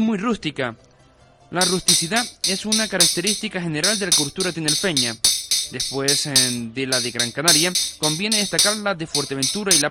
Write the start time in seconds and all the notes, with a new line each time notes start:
1.61 tambourine
1.88 tambourine
2.16 tambourine
2.44 tambourine
2.72 tambourine
3.00 tambourine
3.27 tambourine
3.84 tambourine
4.12 tambourine
4.40 tambourine
4.68 tambourine
4.97 tambourine
5.24 tambourine
5.51 tambourine
5.80 tambourine
6.08 tambourine
6.36 tambourine
6.92 tambourine
7.20 tambourine
7.48 tambourine
7.75 tambourine
8.03 tambourine
8.32 tambourine
8.59 tambourine
9.15 tambourine
9.43 tambourine
9.71 tambourine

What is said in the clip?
muy rústica. La rusticidad es una característica general de la cultura tinerfeña. Después de la de Gran Canaria, conviene destacar la de Fuerteventura y La